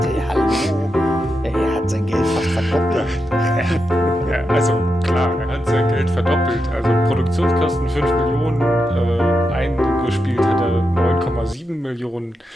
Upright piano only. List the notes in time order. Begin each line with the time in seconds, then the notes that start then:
0.35 C4 E4 G4
0.94 C4 E4 G4
1.54 C4 E4 A4
2.13 C4 E4 A4
2.71 C4 F4 A4
3.31 C4 F4 C5
3.90 C4 F4 A4
4.49 C4 F4 A4
5.07 C4 F4 A4
5.67 C4 F4 A4
6.25 C4 F4 C5
6.84 C4 F4 A4
7.42 C4 F4 A4
8.01 C4 F4 A4
8.60 D4 F4 A#4
9.19 D4 F4 A#4
9.78 C4 E4 G4
10.38 C4 E4 G4
10.96 C4 F4 A4